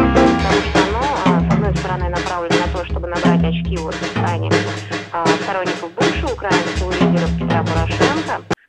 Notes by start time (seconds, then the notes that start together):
0.00 C2 A#3
0.15 A#3 C4 E4 G4, snare
0.24 E2, snare, hi-hat pedal
0.39 kick, crash
0.50 snare
0.64 kick
0.75 snare, hi-hat pedal
0.89 kick
1.00 snare
1.15 snare
1.26 hi-hat pedal, high tom
1.40 kick
1.50 mid tom
1.65 kick
1.75 snare, hi-hat pedal
1.89 mid tom
2.00 kick
2.15 snare
2.25 hi-hat pedal
2.50 snare
2.65 kick
2.75 hi-hat pedal
2.90 kick
3.14 snare
3.25 hi-hat pedal, high tom
3.40 kick
3.65 kick
3.76 hi-hat pedal
3.90 snare
4.01 snare
4.16 floor tom
4.26 hi-hat pedal
4.51 snare
4.66 snare
4.76 hi-hat pedal
4.91 snare
5.25 snare, hi-hat pedal
5.40 snare
5.65 snare
5.75 hi-hat pedal
6.00 snare
6.15 kick
6.26 hi-hat pedal
6.51 snare
6.65 snare
6.75 kick, hi-hat pedal
6.90 snare
7.00 high tom
7.15 snare
7.25 kick, hi-hat pedal
7.40 high tom
7.50 floor tom
7.65 snare
7.75 kick, hi-hat pedal
7.89 snare
8.00 snare
8.15 snare
8.25 hi-hat pedal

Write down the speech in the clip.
потому что оно, а, с одной стороны, направлено на то, чтобы набрать очки вот в стане а, сторонников бывшего украинского лидера Петра Порошенко,